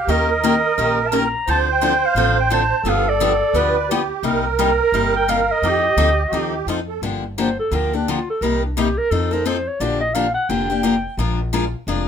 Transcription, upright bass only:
0.07 0.63 D#2 medium
0.78 1.33 A#1 medium
1.48 2.03 D2 medium
2.15 2.71 A1 medium
2.83 3.40 G1 medium
3.53 4.09 D2 medium
4.23 4.79 C2 medium
4.92 5.48 G1 medium
5.62 5.90 F2 medium
5.97 6.27 D2 medium
6.32 6.62 D#2 medium
6.67 6.97 F2 medium
7.02 7.57 G1 medium
7.71 8.27 D2 medium
8.41 8.97 C2 medium
9.11 9.66 F2 medium
9.80 10.35 A#1 medium
10.49 11.05 F1 medium
11.17 11.73 A#1 medium
11.87 12.07 F1 medium

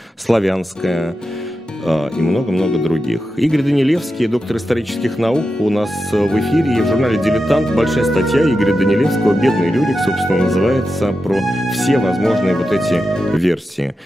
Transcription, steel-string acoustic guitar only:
0.29 0.65 F#2 soft
0.75 0.98 A#3 soft
0.75 0.99 C#4 soft
0.75 0.99 F#4 soft
1.22 1.44 A#3 soft
1.22 1.45 C#4 soft
1.22 1.45 F#4 medium
1.68 2.03 D#3 medium
2.12 2.35 A#3 soft
2.12 2.36 D#4 soft
2.12 2.36 F#4 soft
2.57 2.81 A#3 soft
2.57 2.81 D#4 soft
2.57 2.82 F#4 medium
3.04 3.40 A2 medium
3.49 3.73 A3 soft
3.49 3.73 C#4 soft
3.49 3.74 E4 soft
3.95 4.19 A3 soft
3.95 4.19 C#4 soft
3.95 4.20 E4 medium
4.41 4.78 F#2 medium
4.88 5.12 A#3 medium
4.88 5.12 C#4 soft
4.88 5.13 F#4 soft
5.34 5.58 A#3 soft
5.34 5.59 C#4 soft
5.34 5.59 F#4 medium
6.28 6.51 A#3 soft
6.28 6.52 C#4 soft
6.28 6.52 F#4 soft
6.75 6.98 A#3 medium
6.75 6.98 C#4 soft
6.75 6.99 F#4 medium
7.66 7.89 A#3 soft
7.66 7.90 D#4 soft
7.66 7.90 F#4 soft
8.12 8.35 A#3 soft
8.12 8.35 D#4 soft
8.12 8.36 F#4 medium
9.04 9.26 A3 soft
9.04 9.27 C#4 soft
9.04 9.27 E4 medium
9.48 9.71 A3 soft
9.48 9.72 C#4 soft
9.48 9.72 E4 medium
10.39 10.62 A#3 soft
10.39 10.63 C#4 soft
10.39 10.63 F#4 medium
10.85 11.09 A#3 soft
10.85 11.09 C#4 soft
10.85 11.09 F#4 soft
11.78 12.01 B3 soft
11.78 12.02 D#4 soft
11.78 12.02 F#4 medium
12.25 12.48 B3 soft
12.25 12.48 D#4 medium
12.25 12.48 F#4 medium
13.16 13.37 B3 soft
13.16 13.37 D#4 soft
13.16 13.37 G#4 soft

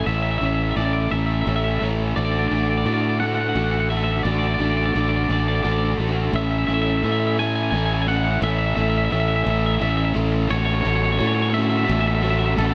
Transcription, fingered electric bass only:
0.07 0.40 A1 medium
0.41 0.75 A1 medium
0.77 1.10 A1 medium
1.12 1.45 A1 medium
1.47 1.80 A1 medium
1.82 2.15 A1 medium
2.17 2.50 A1 medium
2.51 2.84 A1 medium
2.86 3.52 A2 medium
3.55 4.21 A1 medium
4.25 4.58 A1 medium
4.60 4.93 A1 medium
4.96 5.28 A1 medium
5.30 5.62 A1 medium
5.65 5.97 A1 medium
5.98 6.32 A1 medium
6.33 6.67 A1 medium
6.68 7.01 A1 medium
7.03 7.69 A2 medium
7.72 8.38 A1 medium
8.42 8.75 A1 medium
8.77 9.10 A1 medium
9.12 9.45 A1 medium
9.47 9.79 A1 medium
9.82 10.14 A1 medium
10.16 10.49 A1 medium
10.51 10.84 A1 medium
10.85 11.18 A1 medium
11.20 11.86 A2 medium
11.89 12.55 A1 medium
12.58 12.74 A1 loud

